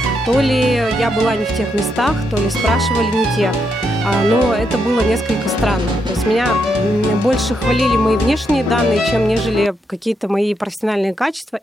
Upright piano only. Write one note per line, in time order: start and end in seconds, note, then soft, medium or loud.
1.95 2.06 F#3 medium
1.95 2.06 A3 medium
1.95 2.06 D4 medium
1.95 2.07 F#4 medium
1.95 2.07 A4 medium
2.65 2.81 G#3 medium
2.65 2.81 B3 medium
2.65 2.82 D4 medium
2.65 2.82 E4 medium
2.65 2.82 G#4 medium
3.41 3.52 G#3 medium
3.41 3.52 B3 medium
3.41 3.52 D4 medium
3.41 3.52 E4 medium
3.41 3.52 G#4 medium
4.29 4.68 G3 medium
4.29 4.68 A3 medium
4.29 4.68 C#4 medium
4.29 4.68 E4 medium
4.29 4.68 G4 medium
5.45 5.84 F#3 medium
5.45 5.84 A3 medium
5.45 5.84 C#4 medium
5.45 5.85 D4 medium
5.45 5.85 F#4 medium
6.45 6.88 F#3 medium
6.45 6.88 A3 medium
6.45 6.89 C#4 medium
6.45 6.89 D4 medium
6.45 6.89 F#4 medium
7.02 7.32 F#3 medium
7.02 7.30 A3 medium
7.02 7.31 C#4 medium
7.02 7.33 D4 medium
7.02 7.33 F#4 medium
7.31 7.48 G3 medium
7.31 7.48 A3 medium
7.31 7.48 C#4 medium
7.31 7.48 E4 medium
7.31 7.49 G4 medium
8.07 8.18 G3 medium
8.07 8.19 A3 medium
8.07 8.19 C#4 medium
8.07 8.19 E4 medium
8.07 8.19 G4 medium
8.66 9.05 E3 medium
8.66 9.05 G3 medium
8.66 9.05 B3 medium
8.66 9.05 E4 medium
8.66 9.06 G4 loud
9.54 9.65 E3 medium
9.54 9.65 A3 medium
9.54 9.65 C#4 medium
9.54 9.65 E4 medium
9.54 9.65 A4 medium